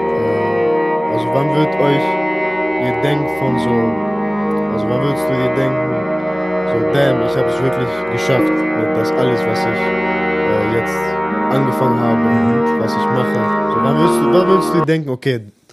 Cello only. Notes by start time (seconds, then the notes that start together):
0.02 F3
1.00 F#3
3.47 A#3
3.96 G#3
4.95 F#3
5.91 F#3
6.89 F3
7.37 F3
7.88 F#3
8.86 F#3
11.30 G#3
11.79 A#3
12.77 G#3
13.76 A#3
14.75 A#3